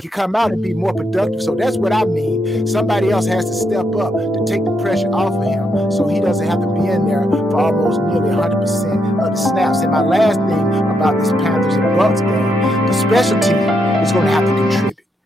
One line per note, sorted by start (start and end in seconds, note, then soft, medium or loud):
0.42 4.64 A2 medium
0.42 14.90 A3 medium
0.42 0.67 A3 medium
0.61 14.90 D4 medium
0.88 8.91 B4 medium
0.95 1.20 E4 medium
1.15 14.90 G4 medium
1.21 1.47 A3 medium
1.21 1.49 C5 medium
1.47 1.73 F4 medium
1.47 2.03 B4 medium
1.75 2.00 A3 medium
2.01 2.28 A4 medium
2.01 2.26 A4 medium
2.27 3.83 F4 medium
2.54 2.70 A3 medium
2.80 3.06 E4 medium
3.07 3.33 A3 medium
3.34 3.49 F4 medium
3.60 3.86 A3 medium
4.14 4.39 E4 medium
4.40 4.65 A3 medium
4.67 8.89 A2 medium
4.67 4.92 F4 medium
4.93 5.18 G3 medium
4.93 5.21 D5 medium
5.19 5.45 G4 medium
5.19 5.47 F5 medium
5.46 5.74 E5 medium
5.73 5.88 G3 medium
5.73 6.83 D5 medium
5.99 6.25 D4 medium
6.26 6.51 G3 medium
6.52 6.68 F4 medium
6.79 7.05 G3 medium
6.79 7.34 G4 medium
7.32 7.58 D4 medium
7.32 7.59 A4 medium
7.58 7.84 G3 medium
7.58 8.34 B4 medium
7.85 8.11 F4 medium
8.12 8.37 G3 medium
8.38 8.64 D5 medium
8.92 14.90 A2 medium
8.92 9.17 G3 medium
9.12 14.90 C5 medium
9.18 9.46 E5 medium
9.45 9.70 C4 medium
9.45 9.72 G5 medium
9.70 9.97 G3 medium
9.70 9.98 F5 medium
9.96 10.23 E4 medium
9.96 11.06 E5 medium
10.25 10.50 G3 medium
10.51 10.76 G4 medium
11.03 11.19 G3 medium
11.03 11.58 A4 medium
11.31 11.56 C4 medium
11.56 11.83 G3 medium
11.56 11.84 B4 medium
11.82 11.99 E4 medium
11.82 12.58 C5 medium
12.10 12.36 G3 medium
12.63 12.89 C4 medium
12.90 13.15 G3 medium
13.16 13.42 E4 medium
13.41 13.68 G3 medium
13.41 13.70 D5 medium
13.68 13.95 G4 medium
13.68 13.96 F5 medium
13.94 14.23 E5 medium
14.21 14.38 G3 medium
14.21 14.90 G4 medium
14.49 14.74 C4 medium
14.75 14.90 G3 medium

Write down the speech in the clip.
can come out and be more productive. So that's what I mean. Somebody else has to step up to take the pressure off of him, so he doesn't have to be in there for almost nearly 100 percent of the snaps. And my last thing about this Panthers and Bucks game, the special team is going to have to contribute.